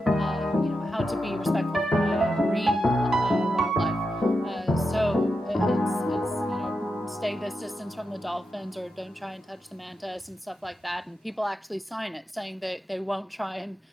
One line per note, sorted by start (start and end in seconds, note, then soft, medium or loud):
0.06 0.46 D#2 medium
0.06 0.46 G3 medium
0.06 0.49 D#5 medium
0.53 0.84 E3 soft
0.53 0.85 G3 soft
0.53 0.85 C#4 soft
0.53 0.85 D#4 soft
0.99 1.39 A#1 medium
1.45 1.77 E3 soft
1.45 1.77 G3 soft
1.45 1.77 C#4 soft
1.45 1.77 D#4 medium
1.75 2.09 D5 medium
1.92 2.31 E2 medium
1.92 2.31 G#3 medium
2.12 2.21 D#5 medium
2.20 2.64 E5 medium
2.38 2.69 F#3 soft
2.38 2.69 G#3 soft
2.38 2.69 D4 soft
2.38 2.69 E4 medium
2.67 3.14 G#5 medium
2.84 3.24 B1 medium
2.84 3.24 B2 medium
3.12 3.60 B5 loud
3.30 3.61 F#3 soft
3.30 3.61 G#3 soft
3.30 3.62 D4 soft
3.30 3.61 E4 medium
3.59 5.09 C#6 medium
3.76 4.16 A1 medium
4.22 4.53 G3 soft
4.22 4.53 A3 soft
4.22 4.53 B3 soft
4.22 4.54 C#4 soft
4.22 4.54 F#4 soft
4.68 5.07 E1 medium
4.68 5.08 E2 medium
5.13 5.45 G3 soft
5.13 5.45 A3 soft
5.13 5.45 B3 soft
5.13 5.45 C#4 soft
5.13 5.46 F#4 soft
5.55 10.13 G#2 medium
5.59 10.17 F#3 medium
5.59 10.21 G#3 medium
5.59 6.39 G#5 medium
5.67 10.25 B3 medium
6.06 10.61 D#4 soft
6.14 10.68 G#4 soft
6.22 10.76 B4 soft
6.31 10.85 D#5 soft
6.41 10.91 G#5 soft
6.52 10.97 B5 soft
6.63 11.02 D#6 soft